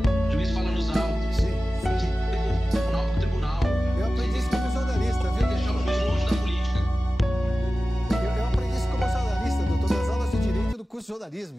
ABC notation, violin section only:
X:1
M:4/4
L:1/8
Q:1/4=67
K:F#phr
V:1 name="Violin section"
[CAe]8 | [Dfc']8 | [Cf^a]6- [Cfa] [C=Ae] |]